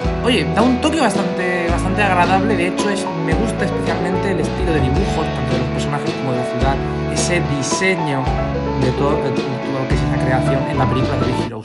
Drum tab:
CC |---------|---------|---------|x--------|
HH |x--x--x--|x--x--x--|x--x-----|x--x--x--|
SD |---o--o--|---o--o--|---o--o--|---o--o--|
T1 |---------|---------|---------|---------|
T2 |---------|---------|---------|---------|
FT |---------|---------|--------o|---------|
BD |o--------|o--------|o------o-|o--------|

CC |---------|---------|---------|
HH |x--x--x--|x--x--x--|x--------|
SD |---o--o--|---o--o--|------ooo|
T1 |---------|---------|---o-----|
T2 |---------|---------|-----o---|
FT |---------|---------|---------|
BD |o--------|o--------|o--------|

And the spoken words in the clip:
oye, da un toque bastante, bastante agradable, de hecho es, me gusta especialmente el estilo de dibujo, tanto de los personajes como de la ciudad, ese diseño de todo, de todo lo que es esa creación en la película de Big Hero